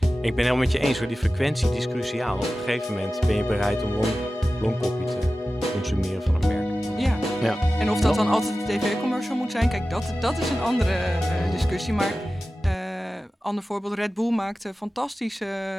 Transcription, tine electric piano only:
X:1
M:4/4
L:1/8
Q:"Swing 16ths" 1/4=75
K:B
V:1 name="Tine electric piano"
[B,FGd]3 z [B,FGB]3 z | [B,FGd]3 z [B,FGd]3 z | [G,DBf]3 z [G,DBf]3 z | [D,E,Gf]3 z [D,E,Gf]3 z |]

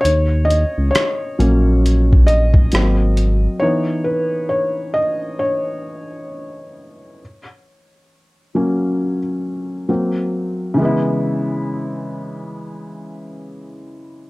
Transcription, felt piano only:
X:1
M:4/4
L:1/8
Q:"Swing 16ths" 1/4=67
K:C#dor
V:1 name="Felt piano"
c d c3 d3 | c B c d c4- | c6 z2 | [C,E,G,B,E]8 |]
V:2 name="Felt piano"
z3 [F,A,C]3 [F,A,^B,]2 | [E,B,D]3 z4 z | z3 [F,A,C] z2 [F,A,^B,]2 | z8 |]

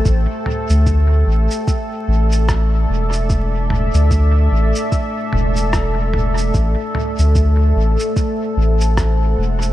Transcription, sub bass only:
X:1
M:4/4
L:1/16
Q:"Swing 16ths" 1/4=74
K:Clyd
V:1 name="Sub bass" clef=bass
A,,, z2 D,,3 A,,, z3 A,,,4 E,,,2- | E,,,3 D,,3 A,,, z3 E,,,6 | A,,, z2 D,,3 A,,, z3 A,,,4 E,,,2 |]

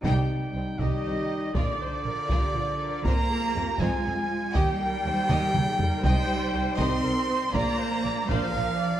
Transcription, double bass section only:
X:1
M:6/8
L:1/8
Q:3/8=80
K:Cm
V:1 name="Double bass section" clef=bass
C,, z C,, C,, C,, z | B,,, z B,,, B,,, B,,, z | F,, z F,, F,, F,, z | E,, z E,, E,, E,, z |
C,, z C,, C,, C,, z | B,,, z B,,, B,,, B,,, z |]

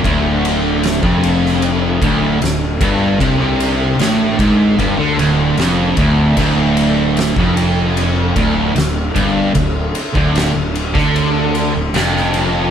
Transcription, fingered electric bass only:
X:1
M:4/4
L:1/16
Q:1/4=76
K:Dm
V:1 name="Fingered electric bass" clef=bass
D,,,4- D,,, F,,,4- F,,, D,,,2 D,,,2 G,,,2 | C,, C,,3 A,,,2 ^G,,,2 =G,,, D,, D,,,2 F,,,2 D,,,2 | D,,,4- D,,, F,,,4- F,,, D,,,2 D,,,2 G,,,2 | D,,,2 z D,,,2 D,,,2 D,,4 D,,, F,,,4 |]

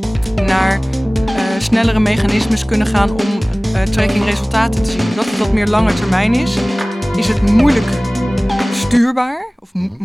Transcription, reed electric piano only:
X:1
M:4/4
L:1/16
Q:1/4=133
K:Am
V:1 name="Reed electric piano" clef=bass
A, z A, G,2 A, z2 C A, A,4 z G, | A, z A, G,2 A, z2 C A, A,4 z G, | A, z A, G,2 A, z2 C A, A,4 z G, | G, z G, F,2 G, z2 B, G, G,4 z F, |
G, z G, F,2 G, z2 B, G, G,4 z F, |]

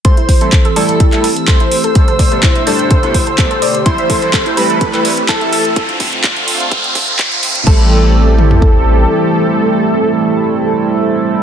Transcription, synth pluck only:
X:1
M:4/4
L:1/16
Q:1/4=126
K:Am
V:1 name="Synth pluck"
A E z A A A d z E e A z A E z A | A A d z E e A z A E z A A A d z | E e A z A E z A A A d z E e A z | z16 |
A2 z12 z2 | z16 |]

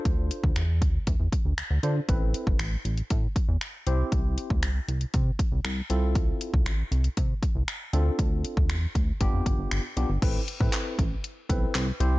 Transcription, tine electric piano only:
X:1
M:4/4
L:1/16
Q:1/4=118
K:Am
V:1 name="Tine electric piano"
[DFAc]4 z8 z2 [DFAc] z | [CEAB]4 z8 z2 [CEGc]2- | [CEGc]4 z8 z2 [CEFA]2- | [CEFA]4 z8 z2 [CDFA]2- |
[CDFA]4 z4 [B,DFG]4- [B,DFG] z [B,DFG] z | [CEAB] z2 [CEAB]3 z4 [CEAB]3 z [CEGc]2 |]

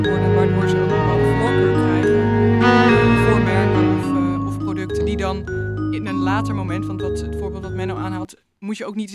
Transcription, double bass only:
X:1
M:7/8
L:1/8
Q:1/4=105
K:G#m
V:1 name="Double bass" clef=bass
G,,,3 A,,,2 G,,,2 | G,,,3 A,,,2 G,,,2 | G,,,3 D,,2 G,,, z | G,,,3 D,,2 G,,, z |]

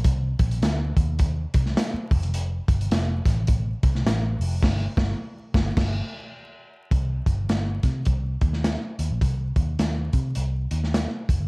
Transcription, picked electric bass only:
X:1
M:4/4
L:1/16
Q:"Swing" 1/4=105
K:Cm
V:1 name="Picked electric bass" clef=bass
C,,2 B,,,2 D,,2 E,,4 C,,2 z2 F,,,2- | F,,,2 G,,,2 F,,,2 =A,,,4 C,,2 A,,,2 F,,,2 | G,,,2 G,,,2 z2 G,,,2 G,,,2 z6 | C,,2 G,,,2 G,,,2 C,2 C,,2 E,,3 z E,, B,,, |
C,,2 E,,2 E,,2 C,2 C,,2 E,,3 z F,,, G,,, |]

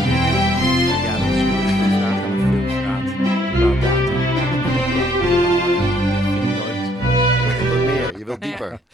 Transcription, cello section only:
X:1
M:2/4
L:1/8
Q:1/4=104
K:C
V:1 name="Cello section" clef=bass
E,,2 F,,2 | G,,3 z | C,2 G,,2 | C,2 C,2 |
E,,2 F,,2 | G,,2 B,, G,, | B,,2 E,,2 |]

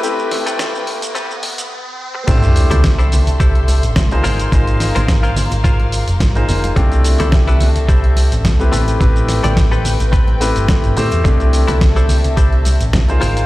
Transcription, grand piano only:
X:1
M:4/4
L:1/16
Q:"Swing 16ths" 1/4=107
K:C
V:1 name="Grand piano"
[A,CEGB]12 z4 | [A,DEGc]12- [A,DEGc] [_B,_EF_Ac]3 | [_B,_EF_Ac]12- [B,EFAc] [B,EFAc]3 | [A,CDEG]12- [A,CDEG] [A,CEGB]3 |
[A,CEGB]8- [A,CEGB]2 [A,CEGB]4 [A,CEGc]2 | [A,CDEG]12- [A,CDEG] [_B,_EF_Ac]3 |]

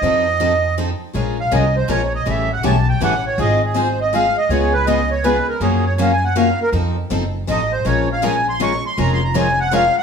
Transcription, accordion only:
X:1
M:3/4
L:1/8
Q:"Swing" 1/4=161
K:Bbm
V:1 name="Accordion"
e4 z2 | z f e c d e | =e g =a =g _g ^c | e A c e f e |
d _c e d c B | A d (3f a g f B | z4 e c | d f a c' d' c' |
(3b c' b a g f g |]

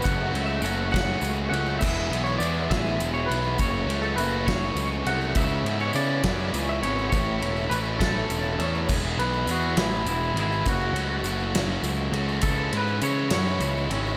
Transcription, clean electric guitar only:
X:1
M:6/8
L:1/16
Q:3/8=68
K:F#m
V:1 name="Clean electric guitar"
f3 e f2 f4 f2 | e3 c d2 e3 c B2 | c3 A B2 c4 f2 | e3 c d4- d e c2 |
c4 B2 A4 z2 | z2 B2 F2 E2 E2 E2 | F4 z8 | A2 B2 c2 c6 |]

